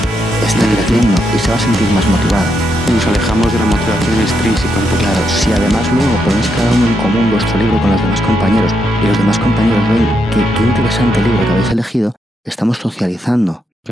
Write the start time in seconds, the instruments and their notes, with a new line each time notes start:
Already playing: clean electric guitar A3 C#4 G#4
0.02 picked electric bass A1, distorted electric guitar A2 E3 A3, clean electric guitar A2 E3 C#4 E4, kick, open hi-hat
0.30 picked electric bass A1, clean electric guitar E3 C#4 E4, open hi-hat
0.45 distorted electric guitar E3 A3, clean electric guitar C#4 E4
0.59 picked electric bass A1, distorted electric guitar A2 E3 A3, clean electric guitar A2 E3 C#4 E4, snare, open hi-hat
0.74 distorted electric guitar E3 A3
0.87 distorted electric guitar A2 E3 A3, picked electric bass A2, clean electric guitar E3 A3 C#4 E4, kick, open hi-hat
1.01 clean electric guitar C#4 E4, muted distorted electric guitar stroke, kick
1.16 picked electric bass A1, clean electric guitar G#4, kick, open hi-hat
1.29 clean electric guitar C#4 E4
1.43 picked electric bass A1, distorted electric guitar A2 E3 A3, clean electric guitar E3 C#4 E4, kick, snare, open hi-hat
1.59 clean electric guitar C#4 E4, muted distorted electric guitar stroke
1.72 picked electric bass F#1, distorted electric guitar A2 E3 A3, clean electric guitar A2 E3 C#4 E4, snare, open hi-hat
1.87 clean electric guitar C#4 E4
2.00 picked electric bass C#2, distorted electric guitar A2 E3 A3, clean electric guitar E3 G#3 A3 C#4, open hi-hat
2.04 clean electric guitar E4
2.14 distorted electric guitar E3 A3
2.29 picked electric bass E1, distorted electric guitar E2 B2 E3, clean electric guitar E2 B2 E3 G#3 B3 D4 E4, kick, open hi-hat
2.57 picked electric bass E1, clean electric guitar E3 G#3 D4 E4, open hi-hat
2.71 distorted electric guitar B2 E3, clean electric guitar G#3 D4 E4
2.75 clean electric guitar E3
2.85 picked electric bass E1, distorted electric guitar E2 B2, clean electric guitar E2 B2 E3 G#3 D4 E4, snare, open hi-hat
2.90 distorted electric guitar E3
3.00 distorted electric guitar B2 E3
3.14 picked electric bass E1, distorted electric guitar E2 B2 E3, clean electric guitar E3 G#3 B3 D4 E4, kick, open hi-hat
3.29 clean electric guitar E3 G#3 D4 E4, muted distorted electric guitar stroke, kick
3.43 picked electric bass E2, clean electric guitar G#4, kick, open hi-hat
3.58 clean electric guitar E3 G#3 D4 E4
3.70 picked electric bass E1, distorted electric guitar E2 B2 E3, clean electric guitar E3 G#3 D4, kick, open hi-hat
3.74 clean electric guitar E4
3.86 clean electric guitar E3 G#3 D4 E4, muted distorted electric guitar stroke
3.99 picked electric bass D2, distorted electric guitar E2 B2 E3, clean electric guitar E2 B2 E3 G#3 B3 D4 E4, snare, open hi-hat
4.14 clean electric guitar E3 G#3 D4 E4
4.27 picked electric bass E1, distorted electric guitar E2 B2, clean electric guitar E3 G#3 B3 D4 E4, open hi-hat
4.32 distorted electric guitar E3
4.43 distorted electric guitar B2 E3
4.56 picked electric bass E1, clean electric guitar E2 B2 E3 G#3 B3 D4 E4, distorted electric guitar E2 B2, kick, open hi-hat
4.60 distorted electric guitar E3
4.84 picked electric bass E1, clean electric guitar E3 G#3 D4 E4, open hi-hat
4.99 distorted electric guitar B2 E3, clean electric guitar E3 G#3 D4 E4
5.12 picked electric bass E1, distorted electric guitar E2 B2 E3, clean electric guitar E2 B2 E3 G#3 D4 E4, snare, open hi-hat
5.27 distorted electric guitar B2 E3
5.41 distorted electric guitar E2 B2 E3, picked electric bass E2, clean electric guitar E3 G#3 B3 D4 E4, kick, open hi-hat
5.56 clean electric guitar E3 G#3 D4 E4, muted distorted electric guitar stroke, kick
5.70 picked electric bass E1, clean electric guitar G#4, kick, snare
5.84 clean electric guitar E3 G#3 D4 E4
5.97 picked electric bass E1, distorted electric guitar E2 B2 E3, clean electric guitar E3 G#3 D4 E4, snare
6.13 clean electric guitar E3 G#3 D4 E4, muted distorted electric guitar stroke
6.26 picked electric bass D2, distorted electric guitar E2 B2 E3, clean electric guitar E2 B2 E3 G#3 B3 D4 E4, snare
6.43 clean electric guitar E3 G#3 D4 E4, snare
6.55 picked electric bass B1, distorted electric guitar E2 B2 E3, clean electric guitar E3 G#3 B3 D4 E4, snare
6.68 distorted electric guitar B2 E3, snare
6.83 picked electric bass A1, distorted electric guitar A2 E3 A3, clean electric guitar A2 E3 C#4
6.87 clean electric guitar E4
7.12 picked electric bass A1, clean electric guitar E3 A3 C#4 E4
7.26 clean electric guitar C#4 E4
7.40 picked electric bass A1, distorted electric guitar A2 E3 A3, clean electric guitar A2 E3 A3 C#4 E4
7.56 clean electric guitar C#4 E4
7.68 picked electric bass D2, distorted electric guitar A2 E3 A3, clean electric guitar G#4, muted clean electric guitar stroke
7.84 muted distorted electric guitar stroke
7.98 picked electric bass A1, clean electric guitar C#4
8.11 distorted electric guitar E3 A3, clean electric guitar C#4 E4
8.25 picked electric bass F#1, distorted electric guitar A2 E3, clean electric guitar E3 C#4 G#4
8.29 distorted electric guitar A3, clean electric guitar E4
8.40 muted distorted electric guitar stroke
8.54 picked electric bass A1, distorted electric guitar A2 E3 A3, clean electric guitar A2 E3 A3 C#4 E4
8.70 clean electric guitar C#4 E4
8.83 picked electric bass A1, distorted electric guitar A2 E3 A3, clean electric guitar E3 C#4 E4
8.97 distorted electric guitar E3 A3, clean electric guitar C#4 E4
9.11 picked electric bass A1, distorted electric guitar A2 E3 A3, clean electric guitar A2 E3 C#4 E4
9.41 picked electric bass A1, clean electric guitar E3 A3 C#4 E4
9.55 clean electric guitar C#4 E4
9.68 picked electric bass A1, distorted electric guitar A2 E3, clean electric guitar A2 E3 A3 C#4 E4
9.72 distorted electric guitar A3
9.84 clean electric guitar C#4 E4
9.97 picked electric bass D2, distorted electric guitar A2 E3 A3, clean electric guitar G#4, muted clean electric guitar stroke
10.12 muted distorted electric guitar stroke
10.26 picked electric bass A1, clean electric guitar C#4
10.39 distorted electric guitar E3 A3, clean electric guitar C#4 E4
10.53 picked electric bass F#1, distorted electric guitar A2 E3 A3, clean electric guitar E3 C#4 E4 G#4
10.68 muted distorted electric guitar stroke
10.81 picked electric bass A1, distorted electric guitar A2 E3 A3, clean electric guitar A2 E3 A3 C#4 E4
10.97 clean electric guitar C#4 E4
11.10 picked electric bass A1, distorted electric guitar A2 E3 A3, clean electric guitar E3 G#3 C#4 E4
11.24 distorted electric guitar E3 A3, clean electric guitar G#3 C#4 E4
11.38 picked electric bass B1, distorted electric guitar B2 F#3 B3, clean electric guitar B2 F#3 A3 D4 F#4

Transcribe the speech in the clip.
Está creciendo y se va a sentir más motivado. Nos alejamos de la motivación extrínseca un poco. Claro, si además luego ponéis cada uno en común vuestro libro con los demás compañeros y los demás compañeros ven qué interesante libro que habéis elegido, estamos socializando.